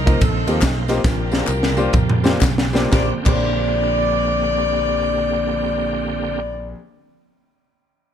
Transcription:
0.00 0.15 C2 loud
0.00 1.01 F3 medium
0.00 1.01 A#3 medium
0.00 1.01 C4 medium
0.00 0.20 D#4 medium
0.00 1.01 D#4 medium
0.00 0.22 A#4 loud
0.00 1.01 C5 medium
0.06 0.17 A#3 medium
0.06 0.17 C4 medium
0.06 0.17 D#4 medium
0.06 0.17 F4 medium
0.06 0.17 D#5 medium
0.06 kick medium
0.06 ride medium
0.06 tambourine medium
0.21 0.44 A#1 medium
0.21 1.01 C4 medium
0.21 1.01 D#4 medium
0.21 0.79 A4 medium
0.21 kick loud
0.21 ride medium
0.21 tambourine medium
0.47 0.60 D#2 medium
0.47 0.58 A#3 medium
0.47 0.58 C4 medium
0.47 0.58 D#4 medium
0.47 0.58 F4 medium
0.47 0.58 G4 medium
0.47 ride medium
0.47 tambourine medium
0.62 0.98 B1 medium
0.62 kick medium
0.62 snare loud
0.62 clap loud
0.62 ride medium
0.62 tambourine loud
0.88 1.00 A#3 medium
0.88 1.00 C4 medium
0.88 1.00 D#4 medium
0.88 1.00 F4 medium
0.88 1.00 G4 loud
0.88 snare soft
0.88 ride medium
0.88 tambourine medium
1.03 1.42 A#1 loud
1.03 2.88 F3 medium
1.03 2.88 A#3 medium
1.03 2.88 C4 medium
1.03 1.11 C#4 medium
1.03 2.38 D4 medium
1.03 2.88 G4 medium
1.03 2.38 G4 medium
1.03 2.38 A#4 medium
1.03 kick loud
1.03 snare medium
1.03 tambourine loud
1.08 2.91 D4 medium
1.32 1.44 A#3 medium
1.32 1.44 D4 medium
1.32 1.44 F4 medium
1.32 1.44 G4 medium
1.32 1.44 C5 medium
1.32 snare medium
1.32 tambourine medium
1.47 1.87 C2 loud
1.47 clap medium
1.47 tambourine medium
1.63 snare medium
1.77 1.89 A#3 loud
1.77 1.89 D4 medium
1.77 1.90 F4 medium
1.77 1.89 G4 medium
1.77 1.90 C5 loud
1.77 tambourine medium
1.93 2.34 F2 medium
1.93 kick loud
1.93 mid tom medium
1.93 tambourine medium
2.10 mid tom medium
2.24 2.37 A#3 medium
2.24 2.37 D4 medium
2.24 2.37 F4 medium
2.24 2.37 G4 medium
2.24 2.37 C5 loud
2.24 snare loud
2.24 tambourine medium
2.41 2.85 B1 medium
2.41 kick medium
2.41 snare medium
2.41 clap loud
2.41 tambourine loud
2.58 snare loud
2.73 2.87 A#3 medium
2.73 2.87 D4 medium
2.73 2.87 F4 medium
2.73 2.87 G4 medium
2.73 2.87 C5 medium
2.73 snare medium
2.73 tambourine medium
2.90 3.11 A#1 medium
2.90 6.40 D3 medium
2.90 3.10 A#3 medium
2.90 6.40 A#3 medium
2.90 6.40 C4 medium
2.90 3.11 D4 medium
2.90 3.11 G4 medium
2.90 6.40 G4 loud
2.90 3.11 D5 medium
2.90 kick loud
2.90 snare medium
2.90 clap medium
2.94 3.12 C5 medium
3.24 6.73 A#1 medium
3.24 6.73 A#1 loud
3.24 6.70 A#3 medium
3.24 6.72 D4 medium
3.24 6.73 G4 medium
3.24 6.73 D5 loud
3.24 kick loud
3.24 clap medium
3.24 crash medium
3.28 6.75 C5 medium

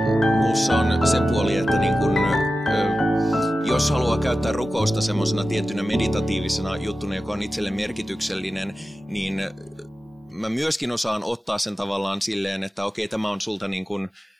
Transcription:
0.00 0.41 A1 medium
0.00 0.41 A2 medium
0.00 0.19 A5 medium
0.00 0.22 A6 medium
0.05 0.36 C#3 soft
0.05 0.36 A3 soft
0.05 0.36 E4 medium
0.22 0.68 G5 medium
0.22 0.70 G6 medium
0.40 0.68 C#3 soft
0.40 0.68 A3 soft
0.40 0.68 E4 soft
0.70 1.01 E1 medium
0.70 1.02 E2 medium
0.70 1.00 F#5 medium
0.70 1.02 F#6 medium
1.01 1.33 C#3 soft
1.01 1.33 A3 soft
1.01 1.33 E4 medium
1.01 1.49 E5 medium
1.01 1.52 E6 medium
1.36 1.65 C#3 soft
1.36 1.66 A3 soft
1.36 1.66 E4 soft
1.68 2.00 B0 medium
1.68 1.99 B1 medium
1.68 2.14 G5 medium
1.68 2.17 G6 medium
2.00 2.31 D3 soft
2.00 2.31 D4 soft
2.00 2.31 G4 soft
2.16 2.33 B5 medium
2.16 2.33 B6 medium
2.33 2.63 D3 soft
2.33 2.64 D4 soft
2.33 2.64 G4 soft
2.33 2.65 A5 medium
2.33 2.66 A6 medium
2.66 2.99 A1 medium
2.66 2.99 A2 soft
2.66 2.98 G5 medium
2.66 2.99 G6 medium
2.99 3.31 E3 soft
2.99 3.31 C#4 soft
2.99 3.31 A4 soft
2.99 3.32 F#5 medium
2.99 3.34 F#6 medium
3.33 3.66 E3 soft
3.33 3.66 C#4 soft
3.33 3.66 A4 soft
3.33 3.67 E5 soft
3.33 3.69 E6 medium
3.69 4.05 D1 soft
3.69 4.04 D2 soft
3.69 5.50 D5 soft
3.69 5.54 D6 medium
4.05 4.39 F#3 soft
4.05 4.39 D4 soft
4.05 4.39 A4 soft
4.42 4.75 F#3 soft
4.42 4.76 D4 soft
4.42 4.76 A4 soft
4.79 5.15 A1 soft
4.79 5.15 A2 soft
5.16 5.51 F#3 soft
5.16 5.51 D4 soft
5.16 5.51 A4 soft
5.54 5.89 F#3 soft
5.54 5.89 D4 soft
5.54 5.89 A4 soft
5.93 9.61 D2 soft
5.93 9.61 A2 soft
5.93 9.61 F#3 soft
5.93 9.61 A3 soft
5.93 9.61 D4 soft
5.93 9.61 F#4 soft

